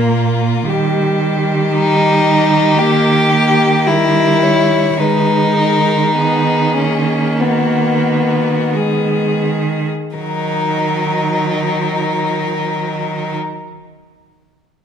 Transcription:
Already playing: A#2 A#3 F4
0.69 D#3 G3 G4
1.74 G3 D#4
2.79 A#3 G4
3.32 A#3
3.87 G3 E4 A#4
4.43 C#5
4.98 D#3 G#3 D#4 B4
5.58 A#4
6.16 B3 G#4
6.76 A#3 C#4
7.41 B3 F#4
8.74 G#3 G#4
10.16 D#3 F#3 D#4 A#4

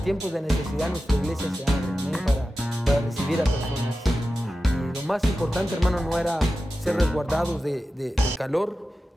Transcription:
Already playing: G#1
0.20 closed hi-hat
0.49 kick, snare, closed hi-hat
0.64 C2, closed hi-hat
0.79 C#2, snare, closed hi-hat
0.94 closed hi-hat
1.09 F#2, kick, closed hi-hat
1.24 D#2, closed hi-hat
1.39 F#2, closed hi-hat
1.54 closed hi-hat
1.67 F#2, kick, snare, closed hi-hat
1.83 closed hi-hat
1.98 closed hi-hat
2.13 F#3, closed hi-hat
2.28 C#2, kick, closed hi-hat
2.57 A#2, closed hi-hat
2.71 closed hi-hat
2.86 kick, snare, closed hi-hat
3.16 F#2, snare, closed hi-hat
3.31 snare, closed hi-hat
3.45 A#1, kick, crash
3.60 A#1, closed hi-hat
3.76 A#2, closed hi-hat
3.91 closed hi-hat
4.06 A#2, kick, snare, closed hi-hat
4.22 closed hi-hat
4.36 closed hi-hat
4.50 F2
4.65 F2, kick, closed hi-hat
4.95 closed hi-hat
5.23 kick, snare, closed hi-hat
5.37 A#1, closed hi-hat
5.52 G#1, snare, closed hi-hat
5.67 snare, closed hi-hat
5.82 D#2, kick, closed hi-hat
5.97 F1, closed hi-hat
6.11 G#1, closed hi-hat
6.26 closed hi-hat
6.41 G#1, kick, snare, closed hi-hat
6.56 closed hi-hat
6.70 closed hi-hat
6.86 G#2, closed hi-hat
7.00 D#2, kick, closed hi-hat
7.28 C2, closed hi-hat
7.45 closed hi-hat
8.18 F#1, kick, crash

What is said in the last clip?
tiempos de necesidad nuestra iglesia se abre. Amén. Para, para recibir a personas. Y, y lo más importante, hermano, no era ser resguardados de, del calor,